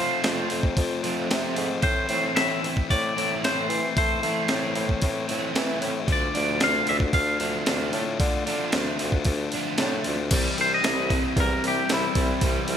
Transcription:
Already playing: bassoon F3, distorted electric guitar F3 F4, clean electric guitar C5
0.00 overdriven electric guitar F3, distorted electric guitar A3 C4
0.23 bassoon F2, distorted electric guitar F3 A3 C4 F4, snare, open hi-hat
0.48 bassoon F2, distorted electric guitar A3 C4 F4, open hi-hat
0.63 kick
0.77 bassoon F2, distorted electric guitar F3 A3 C4 F4, kick, open hi-hat
1.04 bassoon F2, overdriven electric guitar F3 A3 C4, open hi-hat
1.29 bassoon C3, distorted electric guitar F3 A3 C4 F4, snare, open hi-hat
1.55 bassoon G#2, distorted electric guitar A3 C4 F4, open hi-hat
1.82 distorted electric guitar A2 E3 A3 C4 E4, bassoon A2, clean electric guitar C5, kick, open hi-hat
2.09 bassoon A2, overdriven electric guitar E3, distorted electric guitar A3 C4 E4, open hi-hat
2.36 bassoon A2, distorted electric guitar E3 A3 C4, clean electric guitar E5, snare, open hi-hat
2.40 distorted electric guitar E4
2.62 distorted electric guitar A3 C4 E4, open hi-hat
2.77 kick
2.88 distorted electric guitar A2 E3 A3 C4 E4, bassoon A2, clean electric guitar D5, kick, open hi-hat
3.16 bassoon A2, overdriven electric guitar E3 A3 C4, open hi-hat
3.42 bassoon A2, distorted electric guitar E3 A3 C4 E4, clean electric guitar C5, snare, open hi-hat
3.69 bassoon E3, distorted electric guitar C4 E4, open hi-hat
3.73 distorted electric guitar A3
3.96 distorted electric guitar A2 E3 A3 C4 E4, bassoon A3, clean electric guitar C5, kick, open hi-hat
4.23 overdriven electric guitar E3, bassoon A3, distorted electric guitar C4 E4, open hi-hat
4.27 distorted electric guitar A3
4.48 bassoon A2, distorted electric guitar E3 A3 C4, snare, open hi-hat
4.52 distorted electric guitar E4
4.75 bassoon A2, distorted electric guitar A3 C4 E4, open hi-hat
4.89 kick
5.01 distorted electric guitar A2 E3 A3 C4 E4, bassoon A2, kick, open hi-hat
5.28 bassoon A2, overdriven electric guitar E3 A3 C4, open hi-hat
5.55 distorted electric guitar E3 A3 C4 E4, bassoon E3, snare, open hi-hat
5.81 bassoon A2, distorted electric guitar A3 C4 E4, open hi-hat
6.06 bassoon D2, distorted electric guitar D3 A3 D4 F4, kick, open hi-hat
6.12 clean electric guitar D5
6.32 bassoon D2, overdriven electric guitar F3, distorted electric guitar A3 D4 F4, open hi-hat
6.60 bassoon D2, distorted electric guitar D3 A3 D4 F4, overdriven electric guitar F3, clean electric guitar F5, snare, open hi-hat
6.87 bassoon D2, distorted electric guitar A3 D4 F4, clean electric guitar E5, open hi-hat
7.00 kick
7.13 bassoon D2, distorted electric guitar D3 A3 D4 F4, clean electric guitar F5, kick, open hi-hat
7.39 bassoon D2, overdriven electric guitar F3 A3 D4, open hi-hat
7.66 bassoon D2, distorted electric guitar D3 A3 D4 F4, overdriven electric guitar F3, snare, open hi-hat
7.93 bassoon A2, distorted electric guitar D4 F4, open hi-hat
7.97 distorted electric guitar A3
8.20 bassoon D3, distorted electric guitar D3 A3 D4 F4, kick, open hi-hat
8.46 bassoon D3, overdriven electric guitar F3, distorted electric guitar D4 F4, open hi-hat
8.50 distorted electric guitar A3
8.72 bassoon D2, distorted electric guitar D3 A3 D4 F4, overdriven electric guitar F3, snare, open hi-hat
8.99 bassoon D2, distorted electric guitar A3 D4 F4, open hi-hat
9.12 kick
9.25 bassoon D2, distorted electric guitar D3 A3 D4, kick, open hi-hat
9.29 distorted electric guitar F4
9.52 overdriven electric guitar F3 A3 D4, open hi-hat
9.78 bassoon A2, distorted electric guitar D3 A3 D4, overdriven electric guitar F3, snare, open hi-hat
9.83 distorted electric guitar F4
10.04 bassoon D2, distorted electric guitar A3 D4 F4, open hi-hat
10.31 bassoon C2, distorted electric guitar C3 E3 G3 C4 E4, kick, open hi-hat, crash
10.58 bassoon C2, overdriven electric guitar G3, clean electric guitar C5, open hi-hat
10.74 clean electric guitar D#5
10.82 bassoon C2, distorted electric guitar C3 E3 G3 C4 E4, snare, open hi-hat
11.09 distorted electric guitar G3 C4 E4, kick, open hi-hat
11.27 clean electric guitar C5
11.36 bassoon E2, overdriven electric guitar G3, kick, open hi-hat
11.40 clean electric guitar A#4
11.63 bassoon C2, overdriven electric guitar E4, open hi-hat
11.68 clean electric guitar G4
11.89 bassoon C2, distorted electric guitar E3 G3 C4 E4, snare, open hi-hat
11.94 clean electric guitar E4
12.15 bassoon C2, distorted electric guitar G3 C4 E4, kick, open hi-hat
12.41 bassoon C2, distorted electric guitar C3 E3 G3 C4 E4, kick, open hi-hat
12.68 bassoon C2, open hi-hat
12.72 overdriven electric guitar G3

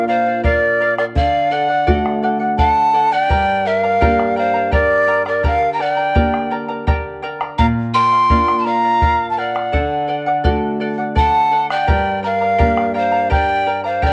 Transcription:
Already playing: nylon-string guitar A#2 A#3 D4 F4
0.08 charango A#4 D5 F5, pan flute C5, quena F5
0.26 charango D5 F5
0.44 charango A#4 D5 F5, pan flute A#4, quena D5, bombo low
0.80 charango A#4 D5 F5
0.98 pan flute A#4, quena D5, charango D5 F5, bombo rim
1.15 nylon-string guitar D3, charango A4 D5, pan flute D5, quena F5, bombo low
1.50 charango A4 D5 F#5, pan flute D5, quena F#5
1.68 charango D5 F#5
1.87 nylon-string guitar A3 D4 F#4, charango A4 D5 F#5, bombo low
2.06 bombo rim
2.23 charango A4 D5 F#5
2.40 charango D5 F#5
2.58 charango A4 D5 F#5, pan flute F#5, quena A5, bombo low
2.93 charango A4 D5 F#5
3.12 pan flute D5, charango D5 F#5, quena G5
3.29 nylon-string guitar G2, charango G4 A#4 D5 G5 A#5, bombo low
3.65 pan flute A#4, charango A#4 D5 G5 A#5, quena E5
3.80 quena F5, charango A#5
3.84 charango A#4 D5
4.01 nylon-string guitar A#3 D4 G4, charango G4 A#4 D5 G5 A#5, bombo low
4.19 bombo rim
4.36 charango A#4 D5 G5 A#5, pan flute C5, quena F5
4.54 charango A#4 D5 A#5
4.71 charango G4 A#4 D5 G5 A#5, pan flute A#4, quena D5, bombo low
5.07 charango A#4 D5 G5 A#5
5.25 charango A#4 D5 A#5, pan flute A#4, quena D5, bombo rim
5.43 nylon-string guitar D3, charango G4 A#4 D5 G5 A#5, pan flute A#4, quena F5, bombo low
5.63 bombo rim
5.73 pan flute G5, quena A#5
5.79 charango A#4 D5 G5 A#5, pan flute D5, quena F#5, bombo rim
5.92 quena G5
5.97 charango A#4 D5 A#5
6.15 nylon-string guitar A#3 D4 G4, charango G4 A#4 D5 G5 A#5, bombo low
6.34 bombo rim
6.51 charango A#4 D5 G5 A#5
6.68 charango A#4 D5 A#5
6.87 charango G4 A#4 D5 G5 A#5, bombo rim, bombo low
7.22 charango A#4 D5 G5 A#5, bombo rim
7.41 charango A#4 D5 A#5, bombo rim
7.58 nylon-string guitar A#2, charango A#4 D5 F5, pan flute F5, quena A#5, bombo low
7.94 charango A#4 D5 F5, pan flute G5, quena C6
8.12 charango D5 F5
8.30 nylon-string guitar A#3 D4 F4, charango A#4 D5 F5, bombo low
8.48 bombo rim
8.59 pan flute A5, quena C6
8.65 charango A#4 D5 F5, pan flute F5, quena A#5
8.83 charango D5 F5
9.02 charango A#4 D5 F5, bombo low
9.30 pan flute F5, quena A5
9.37 charango A#4 D5 F5, pan flute D5, quena F#5
9.55 charango D5 F5, bombo rim
9.72 nylon-string guitar D3, charango A4 D5 F#5, bombo low
10.08 charango A4 D5 F#5
10.26 charango D5 F#5
10.44 nylon-string guitar A3 D4 F#4, charango A4 D5 F#5, bombo low
10.80 charango A4 D5 F#5
10.98 charango D5 F#5
11.15 charango A4 D5 F#5, pan flute F#5, quena A5, bombo low
11.51 charango A4 D5 F#5
11.70 pan flute D5, charango D5 F#5, quena G5, bombo rim
11.87 nylon-string guitar G2, charango G4 A#4 D5 G5 A#5, bombo low
12.23 charango A#4 D5 G5 A#5, pan flute A#4, quena F5
12.41 charango A#4 D5 A#5
12.58 nylon-string guitar A#3 D4 G4, charango G4 A#4 D5 G5 A#5, bombo low
12.77 bombo rim
12.94 charango A#4 D5 G5 A#5, pan flute C5, quena F5
13.12 charango A#4 D5 A#5
13.30 charango G4 A#4 D5 G5 A#5, pan flute D5, quena G5, bombo low
13.66 charango A#4 D5 G5 A#5
13.84 charango A#4 D5 A#5, pan flute C5, quena F5
14.02 nylon-string guitar D3, charango G4 A#4 D5 G5 A#5, pan flute D5, quena G5, bombo low

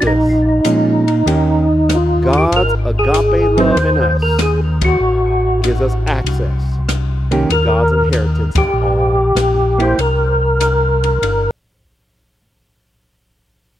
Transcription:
0.01 tonewheel organ A#1 D4, ride
0.07 tonewheel organ D#4
0.65 tonewheel organ A#2, hollow-body jazz guitar F3 G#3 C#4, hi-hat pedal, ride
1.08 ride
1.26 tonewheel organ D#2, hollow-body jazz guitar D#3 A#3 C#4 G4, ride
1.89 cross-stick, hi-hat pedal, ride
1.95 tonewheel organ F4
2.33 ride
2.38 tonewheel organ G4
2.51 tonewheel organ G#1, ride
2.56 tonewheel organ A#4
2.99 tonewheel organ G#4
3.14 hi-hat pedal, ride
3.57 hollow-body jazz guitar F#3 C4 D#4, tonewheel organ C5, ride
3.75 tonewheel organ D#2, ride
4.22 tonewheel organ A#4
4.39 tonewheel organ G#4, cross-stick, hi-hat pedal, ride
4.81 tonewheel organ F#4, kick, ride
5.00 tonewheel organ A1
5.64 hi-hat pedal, ride
6.07 ride
6.24 tonewheel organ C2, ride
6.89 cross-stick, hi-hat pedal, ride
7.31 hollow-body jazz guitar D#3 A#3 C#4 G4, ride
7.50 tonewheel organ D#2 A#4, ride
8.13 hi-hat pedal, ride
8.55 tonewheel organ D#2 G4, kick, ride
8.73 tonewheel organ A#1
9.35 tonewheel organ A#1, cross-stick, hi-hat pedal, ride
9.78 hollow-body jazz guitar A#3 E4 G4, tonewheel organ C5, ride
9.98 tonewheel organ C2 A#4, ride
10.61 hi-hat pedal, ride
11.04 ride
11.22 tonewheel organ G1, ride

